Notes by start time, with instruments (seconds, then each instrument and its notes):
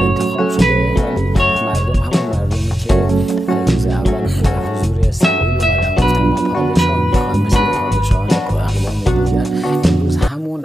Already playing: fingered electric bass F#1, clean electric guitar C#5
0.00 reed electric piano F#3 A3 C#4 F#4, muted clean electric guitar stroke
0.19 muted clean electric guitar stroke, closed hi-hat
0.39 reed electric piano F#3 A3 C#4 A4, clean electric guitar A3 C#4 F#4
0.58 fingered electric bass B1, muted clean electric guitar stroke, snare, closed hi-hat
0.62 clean electric guitar B4
0.96 clean electric guitar F#3 A3 C#4 F#4, kick, closed hi-hat
1.16 fingered electric bass F#1, muted clean electric guitar stroke, closed hi-hat
1.35 clean electric guitar F#3 A3 C#4 F#4, kick, closed hi-hat
1.40 clean electric guitar C#5
1.54 clean electric guitar A3 C#4 F#4, muted fingered electric bass stroke, closed hi-hat
1.73 fingered electric bass F1, muted clean electric guitar stroke, snare, closed hi-hat
1.94 kick, closed hi-hat
2.12 clean electric guitar F#3 A3 C#4 F#4, snare, closed hi-hat
2.32 fingered electric bass F1, muted clean electric guitar stroke, closed hi-hat
2.51 muted clean electric guitar stroke, open hi-hat
2.71 muted clean electric guitar stroke
2.89 fingered electric bass F#1, clean electric guitar F#3 A3 C#4 F#4, reed electric piano F#3 A3 C#4 F#4, kick, closed hi-hat
3.09 reed electric piano F#3 A3 C#4 A4, muted clean electric guitar stroke, closed hi-hat
3.28 muted clean electric guitar stroke, closed hi-hat
3.48 reed electric piano F#3 A3 C#4 F#4, clean electric guitar C#4 F#4
3.52 clean electric guitar A3
3.67 fingered electric bass B1, muted clean electric guitar stroke, snare, closed hi-hat
3.89 snare
4.05 clean electric guitar F#3 A3 C#4 F#4, kick, closed hi-hat
4.26 fingered electric bass F#1, muted clean electric guitar stroke
4.44 clean electric guitar F#3 A3 C#4 F#4, kick, closed hi-hat
4.64 clean electric guitar A3 C#4 F#4, muted fingered electric bass stroke
4.82 fingered electric bass F1, muted clean electric guitar stroke, closed hi-hat
5.03 kick, closed hi-hat
5.21 clean electric guitar F#3 A3 C#4 F#4 E5, snare, closed hi-hat
5.41 fingered electric bass F1, muted clean electric guitar stroke
5.59 clean electric guitar E5, muted clean electric guitar stroke, closed hi-hat
5.78 muted clean electric guitar stroke, snare
5.97 fingered electric bass B1, clean electric guitar F#3 B3 D4 F#4, reed electric piano F#3 B3 D4 F#4, kick, closed hi-hat
6.02 clean electric guitar B4
6.17 reed electric piano F#3 B3 D4 F4, muted clean electric guitar stroke
6.35 muted clean electric guitar stroke, closed hi-hat
6.55 reed electric piano D3 B3 D4 F#4, clean electric guitar B3 D4 F#4
6.74 fingered electric bass F2, muted clean electric guitar stroke, snare, closed hi-hat
6.79 clean electric guitar B4
7.13 clean electric guitar F#3 B3 D4 F#4, kick, closed hi-hat
7.33 fingered electric bass G#2, muted clean electric guitar stroke, closed hi-hat
7.52 clean electric guitar F#3 B3 D4 F#4 B4, kick, closed hi-hat
7.71 clean electric guitar B3 D4 F#4, muted fingered electric bass stroke, closed hi-hat
7.91 fingered electric bass G#1, muted clean electric guitar stroke, closed hi-hat
8.11 kick, closed hi-hat
8.28 clean electric guitar F#3 B3 D4 F#4, snare, closed hi-hat
8.49 fingered electric bass G#1, muted clean electric guitar stroke, closed hi-hat
8.67 muted clean electric guitar stroke, open hi-hat
8.87 muted clean electric guitar stroke
9.06 fingered electric bass B1, clean electric guitar F#3 B3 D4 F#4, reed electric piano F#3 B3 D4 F#4, kick, closed hi-hat
9.26 reed electric piano F#3 B3 D4 F#4, muted clean electric guitar stroke, closed hi-hat
9.45 muted clean electric guitar stroke, closed hi-hat
9.64 reed electric piano D3 B3 D4 F#4, clean electric guitar B3 D4 F#4
9.83 fingered electric bass F2, muted clean electric guitar stroke, snare, closed hi-hat
10.21 clean electric guitar F#3 B3 D4 F#4, kick, closed hi-hat